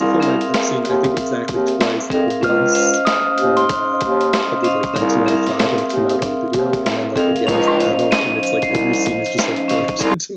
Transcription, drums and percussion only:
0.22 closed hi-hat medium
0.41 closed hi-hat soft
0.54 snare loud
0.54 closed hi-hat medium
0.85 closed hi-hat medium
1.04 kick medium
1.04 closed hi-hat medium
1.17 kick loud
1.17 closed hi-hat loud
1.48 kick loud
1.48 closed hi-hat medium
1.68 closed hi-hat medium
1.80 snare loud
1.80 closed hi-hat medium
2.10 kick medium
2.10 closed hi-hat medium
2.30 closed hi-hat soft
2.43 kick loud
2.43 closed hi-hat medium
2.75 closed hi-hat medium
2.94 closed hi-hat soft
3.07 snare loud
3.07 closed hi-hat medium
3.38 closed hi-hat medium
3.57 closed hi-hat soft
3.69 kick loud
3.69 closed hi-hat loud
4.01 kick loud
4.01 closed hi-hat medium
4.21 closed hi-hat medium
4.33 snare loud
4.33 closed hi-hat medium
4.64 closed hi-hat medium
4.83 kick loud
4.83 closed hi-hat soft
4.96 kick loud
4.96 closed hi-hat loud
5.28 closed hi-hat medium
5.46 snare soft
5.46 closed hi-hat soft
5.59 snare loud
5.59 closed hi-hat medium
5.78 closed hi-hat soft
5.90 closed hi-hat medium
6.09 closed hi-hat medium
6.22 kick loud
6.22 closed hi-hat loud
6.53 kick loud
6.53 closed hi-hat medium
6.73 kick medium
6.73 closed hi-hat medium
6.86 snare loud
6.86 closed hi-hat medium
7.16 kick medium
7.16 closed hi-hat medium
7.36 closed hi-hat soft
7.48 kick loud
7.48 closed hi-hat loud
7.48 shaker medium
7.67 high woodblock medium
7.80 closed hi-hat medium
7.80 shaker soft
7.99 closed hi-hat soft
8.11 snare loud
8.11 closed hi-hat medium
8.11 shaker medium
8.43 closed hi-hat medium
8.43 shaker medium
8.62 kick medium
8.62 closed hi-hat medium
8.74 kick loud
8.74 closed hi-hat loud
8.74 shaker medium
8.93 closed hi-hat soft
9.06 kick loud
9.06 closed hi-hat medium
9.06 shaker soft
9.26 closed hi-hat medium
9.37 snare loud
9.37 closed hi-hat medium
9.37 shaker medium
9.56 closed hi-hat soft
9.69 snare soft
9.69 closed hi-hat medium
9.69 shaker medium
9.88 kick loud
9.88 closed hi-hat soft
10.01 kick loud
10.01 closed hi-hat loud
10.01 shaker medium

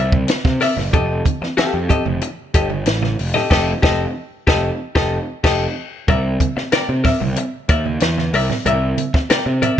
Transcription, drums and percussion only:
0.12 kick loud
0.12 high conga medium
0.28 snare loud
0.28 closed hi-hat medium
0.28 muted conga soft
0.44 kick loud
0.44 snare soft
0.44 high conga medium
0.60 snare soft
0.60 open hi-hat medium
0.60 muted conga soft
0.76 snare soft
0.76 low conga medium
0.93 kick loud
0.93 closed hi-hat medium
0.93 low conga medium
1.25 kick medium
1.25 closed hi-hat medium
1.25 muted conga soft
1.25 high conga medium
1.43 snare soft
1.58 snare loud
1.58 closed hi-hat medium
1.89 kick loud
1.89 closed hi-hat medium
1.89 muted conga soft
1.89 low conga medium
2.06 high conga medium
2.21 closed hi-hat medium
2.54 kick loud
2.54 closed hi-hat medium
2.70 high conga medium
2.86 snare loud
2.86 closed hi-hat medium
2.86 muted conga soft
3.02 snare soft
3.02 high conga medium
3.19 open hi-hat medium
3.34 snare soft
3.34 low conga medium
3.51 kick loud
3.51 snare loud
3.51 crash medium
3.83 kick loud
3.83 snare loud
4.47 kick loud
4.47 snare loud
4.96 kick loud
4.96 snare loud
5.44 kick loud
5.44 snare medium
5.44 crash medium
6.08 kick loud
6.08 closed hi-hat medium
6.08 muted conga soft
6.08 low conga medium
6.40 kick medium
6.40 closed hi-hat medium
6.40 high conga medium
6.57 snare soft
6.72 snare loud
6.72 closed hi-hat medium
6.72 muted conga soft
7.05 kick medium
7.05 snare soft
7.05 open hi-hat soft
7.05 low conga medium
7.21 high conga medium
7.36 closed hi-hat medium
7.36 muted conga soft
7.69 kick loud
7.69 closed hi-hat medium
7.86 high conga medium
8.00 snare medium
8.00 closed hi-hat medium
8.00 muted conga soft
8.18 snare soft
8.18 high conga medium
8.34 open hi-hat medium
8.50 snare soft
8.50 low conga medium
8.65 closed hi-hat medium
8.65 low conga medium
8.97 closed hi-hat medium
8.97 high conga medium
9.14 kick medium
9.14 snare soft
9.30 snare loud
9.30 closed hi-hat loud
9.62 closed hi-hat medium
9.62 low conga medium

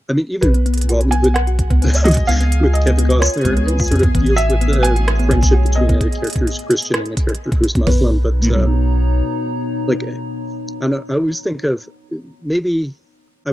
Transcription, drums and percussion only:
0.43 kick medium
0.43 closed hi-hat medium
0.54 closed hi-hat soft
0.66 closed hi-hat soft
0.74 closed hi-hat medium
0.78 closed hi-hat soft
0.81 closed hi-hat medium
0.89 closed hi-hat medium
1.01 closed hi-hat soft
1.12 closed hi-hat medium
1.24 closed hi-hat soft
1.36 cross-stick loud
1.36 closed hi-hat medium
1.47 closed hi-hat soft
1.59 kick loud
1.59 closed hi-hat medium
1.70 kick loud
1.70 closed hi-hat soft
1.82 closed hi-hat medium
1.94 closed hi-hat soft
2.05 closed hi-hat soft
2.08 closed hi-hat medium
2.11 closed hi-hat medium
2.14 kick loud
2.14 closed hi-hat medium
2.17 closed hi-hat soft
2.29 closed hi-hat medium
2.40 closed hi-hat soft
2.52 closed hi-hat loud
2.75 closed hi-hat medium
2.87 closed hi-hat soft
2.99 closed hi-hat medium
3.10 closed hi-hat soft
3.22 cross-stick loud
3.22 closed hi-hat medium
3.26 closed hi-hat medium
3.30 closed hi-hat soft
3.34 closed hi-hat soft
3.37 closed hi-hat soft
3.41 kick loud
3.41 closed hi-hat soft
3.45 closed hi-hat loud
3.57 closed hi-hat soft
3.68 closed hi-hat medium
3.80 kick loud
3.80 closed hi-hat soft
3.84 closed hi-hat soft
3.88 closed hi-hat soft
3.92 closed hi-hat medium
3.96 closed hi-hat soft
3.99 kick loud
3.99 closed hi-hat soft
4.03 closed hi-hat soft
4.15 kick medium
4.15 closed hi-hat medium
4.26 closed hi-hat soft
4.38 closed hi-hat medium
4.50 closed hi-hat soft
4.61 closed hi-hat medium
4.73 closed hi-hat soft
4.85 closed hi-hat medium
4.96 closed hi-hat soft
5.08 cross-stick loud
5.08 closed hi-hat medium
5.19 closed hi-hat soft
5.31 kick loud
5.31 closed hi-hat loud
5.43 kick loud
5.43 closed hi-hat soft
5.66 closed hi-hat soft
5.89 kick loud
5.89 closed hi-hat soft
6.01 kick medium
6.01 closed hi-hat medium
6.12 closed hi-hat soft
6.24 closed hi-hat soft
6.27 closed hi-hat medium
6.30 closed hi-hat medium
6.33 kick medium
6.33 closed hi-hat medium
6.36 closed hi-hat soft
6.47 closed hi-hat medium
6.59 closed hi-hat soft
6.71 closed hi-hat medium
6.82 closed hi-hat soft
6.94 cross-stick loud
6.94 closed hi-hat medium
7.06 closed hi-hat soft
7.17 kick loud
7.17 closed hi-hat medium
7.29 closed hi-hat soft
7.35 closed hi-hat medium
7.52 kick loud
7.52 closed hi-hat soft
7.64 closed hi-hat medium
7.75 kick loud
7.75 closed hi-hat soft
7.87 kick loud
7.87 floor tom loud
7.87 open hi-hat medium

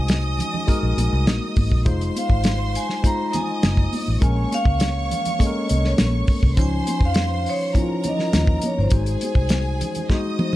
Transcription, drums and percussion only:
0.08 snare loud
0.08 closed hi-hat medium
0.08 high conga medium
0.39 closed hi-hat medium
0.39 low conga medium
0.54 low conga medium
0.68 kick medium
0.68 closed hi-hat medium
0.68 muted conga medium
0.98 closed hi-hat medium
0.98 muted conga medium
1.27 snare loud
1.27 closed hi-hat medium
1.27 high conga medium
1.56 kick loud
1.56 open hi-hat soft
1.56 high conga medium
1.72 kick medium
1.86 kick loud
1.86 closed hi-hat medium
1.86 muted conga soft
2.01 closed hi-hat soft
2.16 closed hi-hat medium
2.16 muted conga medium
2.30 kick medium
2.44 snare loud
2.44 closed hi-hat medium
2.44 high conga medium
2.75 closed hi-hat medium
2.89 snare soft
3.04 kick medium
3.04 closed hi-hat medium
3.04 muted conga soft
3.33 closed hi-hat medium
3.33 muted conga medium
3.33 low conga medium
3.63 snare loud
3.63 closed hi-hat medium
3.63 high conga medium
3.77 kick medium
3.93 open hi-hat soft
3.93 high conga medium
4.22 kick loud
4.22 closed hi-hat medium
4.52 closed hi-hat medium
4.52 muted conga medium
4.65 kick medium
4.80 snare loud
4.80 closed hi-hat loud
4.80 high conga medium
5.11 closed hi-hat medium
5.11 low conga medium
5.25 closed hi-hat medium
5.25 low conga medium
5.40 kick medium
5.40 closed hi-hat medium
5.40 muted conga medium
5.69 closed hi-hat medium
5.69 muted conga medium
5.84 snare soft
5.98 snare loud
5.98 closed hi-hat medium
5.98 high conga medium
6.27 kick loud
6.27 open hi-hat soft
6.27 high conga medium
6.43 kick medium
6.57 kick loud
6.57 closed hi-hat medium
6.57 muted conga soft
6.87 closed hi-hat medium
6.87 muted conga medium
7.01 kick medium
7.14 snare loud
7.14 closed hi-hat loud
7.14 high conga medium
7.46 open hi-hat medium
7.75 kick medium
7.75 closed hi-hat medium
7.75 muted conga medium
8.04 closed hi-hat medium
8.04 muted conga medium
8.04 low conga medium
8.19 snare soft
8.33 snare loud
8.33 closed hi-hat medium
8.33 high conga medium
8.47 kick loud
8.62 closed hi-hat medium
8.62 high conga medium
8.90 kick loud
8.90 closed hi-hat medium
8.90 muted conga soft
9.06 closed hi-hat soft
9.21 closed hi-hat medium
9.21 muted conga medium
9.35 kick medium
9.49 snare loud
9.49 closed hi-hat loud
9.49 high conga medium
9.81 closed hi-hat medium
9.81 low conga medium
9.95 closed hi-hat medium
9.95 low conga medium
10.10 kick medium
10.10 snare medium
10.10 muted conga medium
10.39 high tom medium
10.39 muted conga medium

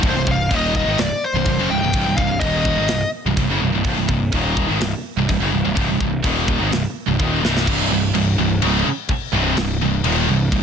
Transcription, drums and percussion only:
0.03 kick loud
0.03 open hi-hat medium
0.27 kick medium
0.51 kick medium
0.51 open hi-hat medium
0.75 kick medium
0.98 snare loud
0.98 open hi-hat medium
1.45 kick medium
1.45 open hi-hat soft
1.93 kick loud
1.93 open hi-hat medium
2.18 kick medium
2.41 kick medium
2.41 open hi-hat medium
2.65 kick medium
2.88 snare loud
2.88 open hi-hat medium
3.37 kick medium
3.37 open hi-hat medium
3.85 kick loud
3.85 open hi-hat medium
4.09 kick medium
4.32 kick medium
4.32 open hi-hat medium
4.57 kick medium
4.81 snare loud
4.81 open hi-hat soft
5.29 kick medium
5.29 open hi-hat medium
5.77 kick loud
5.77 open hi-hat medium
6.00 kick medium
6.24 kick medium
6.24 open hi-hat medium
6.48 kick medium
6.72 snare loud
6.72 open hi-hat medium
7.20 kick medium
7.20 high tom medium
7.45 snare medium
7.57 snare medium
7.67 kick loud
7.67 crash loud
7.67 crash medium
8.15 crash medium
8.62 crash medium
9.09 kick medium
9.09 crash medium
9.57 snare loud
9.57 crash medium
10.04 crash medium
10.52 kick medium
10.52 crash medium

